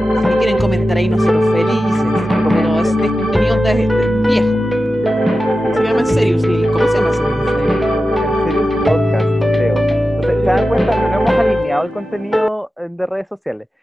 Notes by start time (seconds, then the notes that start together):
Already playing: A1 A3 E4 G4 C5
0.23 C5, snare, closed hi-hat
0.58 A1 D4, closed hi-hat
0.77 closed hi-hat
0.92 closed hi-hat
1.10 A3 G4, closed hi-hat
1.17 D5
1.26 A4, closed hi-hat
1.60 closed hi-hat
1.95 closed hi-hat
2.16 snare
2.30 snare, closed hi-hat
2.50 snare, closed hi-hat
2.64 closed hi-hat
2.99 closed hi-hat
3.19 closed hi-hat
3.33 A1 C4 E4 G4 A4 C5, closed hi-hat
3.68 A4, closed hi-hat
3.90 B4
4.02 closed hi-hat
4.24 B4
4.37 closed hi-hat
4.71 B4, closed hi-hat
5.03 A3 G4 E5, closed hi-hat
5.11 C4
5.26 snare
5.40 A5, closed hi-hat
5.76 A4
6.09 A1 D4 G4 A4, closed hi-hat
6.29 closed hi-hat
6.44 A4, closed hi-hat
6.61 A3 G4, closed hi-hat
6.68 D5
6.78 B4, closed hi-hat
7.13 closed hi-hat
7.47 B4, closed hi-hat
7.68 snare
7.82 E5, closed hi-hat
8.16 A5, closed hi-hat
8.51 closed hi-hat
8.71 closed hi-hat
8.85 A1 C4 E4 A4 E5, closed hi-hat
9.20 A4, closed hi-hat
9.41 D5
9.54 closed hi-hat
9.76 D5
9.88 closed hi-hat
10.23 B4, closed hi-hat
10.55 A3 G4 E5, closed hi-hat
10.62 C4
10.78 snare
10.92 A5, closed hi-hat
11.26 C5, snare, closed hi-hat
12.33 A4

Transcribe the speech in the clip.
No, si en- quieren comentar ahí nosotros felices, pero es Comenten. de contenido de- de- viejo. Sí, Se llama Seriously. ¿Cómo se llama ese de Instagram? En Seriously Podcast, creo. Entonces, ¿se dan cuenta? No, no hemos alineado el contenido eh, de redes sociales.